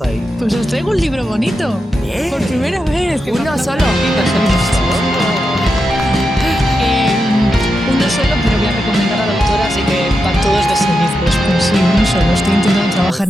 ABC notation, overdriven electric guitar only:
X:1
M:4/4
L:1/8
Q:1/4=128
K:Fm
V:1 name="Overdriven electric guitar"
z8 | z8 | [F,,C,F,A,CA] [F,A,CA] [F,A,CA] [F,A,CA] [F,,C,F,A,CA] [F,A,CA] [F,A,CA]2 | [C,G,C=EG] [CEG] [G,CEG] [CEG] [C,G,CEG] [CEG] [G,CEG]2 |
[B,,F,B,=DF] [B,DF] [F,B,DF] [B,DF] [B,,F,B,DF] [B,DF] [F,B,DF]2 | [D,F,A,DF] [A,DF] [F,A,DF] [A,DF] [D,F,A,DF] [A,DF] [F,A,DF]2 | [F,,C,F,A,CF] [F,A,CF] [F,A,CF] [F,A,CF] [F,,C,F,A,CF] [F,A,CF] [F,A,CF]2 |]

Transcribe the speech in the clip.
hoy? Pues os traigo un libro bonito. Bien. Por primera vez. que Uno solo. aquí los. Eh, uno solo, pero voy a recomendar a la autora, así que van todos de seguido después. Sí, uno solo. Estoy intentando trabajar